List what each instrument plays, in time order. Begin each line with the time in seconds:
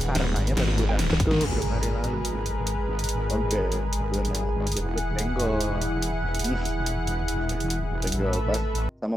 Already playing: wobble bass D#1, analog synth pad G#3 G#4 B4 F#5
0.01 closed hi-hat
0.15 detuned saw bass D#1, snare, closed hi-hat, crash
0.36 wobble bass G#1, closed hi-hat
0.47 closed hi-hat
0.57 detuned saw bass G#1, snare, closed hi-hat, crash
0.78 closed hi-hat
0.89 low woodblock
0.99 snare, closed hi-hat, crash
1.10 kick, snare
1.20 wobble bass G#1, kick, closed hi-hat
1.31 snare
1.41 wobble bass G#1, analog synth pad G#3 G#4 A#4 B4, closed hi-hat, crash, impact
1.62 closed hi-hat
1.83 closed hi-hat
2.04 closed hi-hat
2.25 closed hi-hat
2.46 closed hi-hat
2.67 closed hi-hat
2.99 closed hi-hat
3.04 closed hi-hat
3.09 closed hi-hat
3.30 closed hi-hat
3.51 closed hi-hat
3.72 closed hi-hat
3.93 closed hi-hat
4.14 closed hi-hat
4.25 closed hi-hat
4.35 closed hi-hat
4.67 closed hi-hat
4.72 closed hi-hat
4.77 wobble bass E1, analog synth pad E3 E4 F#5, closed hi-hat
4.98 closed hi-hat
5.19 closed hi-hat
5.40 closed hi-hat
5.61 closed hi-hat
5.81 closed hi-hat
6.02 closed hi-hat
6.35 closed hi-hat
6.39 closed hi-hat
6.44 closed hi-hat
6.65 closed hi-hat
6.86 closed hi-hat
7.07 closed hi-hat
7.28 closed hi-hat
7.49 closed hi-hat
7.60 closed hi-hat
7.70 closed hi-hat
8.02 closed hi-hat
8.07 closed hi-hat
8.12 wobble bass A1, analog synth pad A3 A4 B4 E5, closed hi-hat
8.33 closed hi-hat
8.54 closed hi-hat
8.75 closed hi-hat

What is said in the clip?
karmanya baru gue dapet tuh berapa hari lalu Oke, gimana? mobil gue tenggol Senggol pas sama